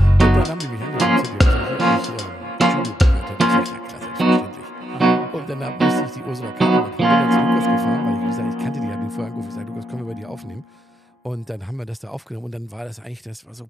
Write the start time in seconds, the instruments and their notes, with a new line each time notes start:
Already playing: fingered electric bass F#1
0.20 clean electric guitar F#3 B3 D#4 F#4, closed hi-hat
0.45 muted clean electric guitar stroke, closed hi-hat
0.60 closed hi-hat
1.00 clean electric guitar F3 A#3 C#4 F4, closed hi-hat
1.25 closed hi-hat
1.40 kick, cross-stick, closed hi-hat
1.80 clean electric guitar F3 A#3 C#4 F4, open hi-hat
2.04 closed hi-hat
2.19 closed hi-hat
2.60 clean electric guitar F3 A#3 C#4 F4, cross-stick, closed hi-hat
2.85 closed hi-hat
3.00 kick, cross-stick, closed hi-hat
3.40 clean electric guitar F3 A#3 C#4 F4, closed hi-hat
3.66 closed hi-hat
4.20 clean electric guitar F#3 B3 D#4 F#4
5.00 clean electric guitar F#3 B3 D#4 F#4
5.80 clean electric guitar F#3 B3 D#4 F#4
6.60 clean electric guitar F#3 B3 D#4 F#4
6.86 muted clean electric guitar stroke
6.99 clean electric guitar F3 A#3 C#4
7.05 clean electric guitar F4